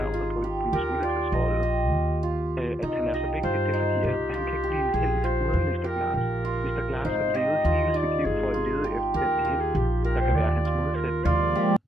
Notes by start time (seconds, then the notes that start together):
Already playing: G#1 D#4 F4 G4 G#4
0.14 F4
0.44 G4
0.73 D#2 G4 A#4
1.03 F4 D5
1.32 A#1 D#5
1.63 G4
1.91 D#2
2.23 F4
2.83 C2 D#4
3.14 G4 D#5
3.43 G2 F4 C5
3.73 D#4
4.03 C2 G4
4.34 F4
4.64 G4
4.94 A#1 G#4 G5
5.24 F4 C5
5.53 F2
5.77 C5
5.84 G4 A#4
6.14 A#1 A#4
6.45 F4
7.05 G#1 D#4 C5
7.34 G4 D#5
7.64 D#2 F4
7.94 D#4 D5
8.25 G#1 G#4
8.54 F4
8.84 G4
9.14 D#2 G4 A#4
9.45 F4
9.61 G#4
9.75 A#1 G4
10.04 G4 A#4
10.20 C5
10.35 D#2 D5
10.65 F4
10.95 A#4
11.25 D#2 F3 G#3 A#3 F4 D5, frame drum
11.55 G4 F5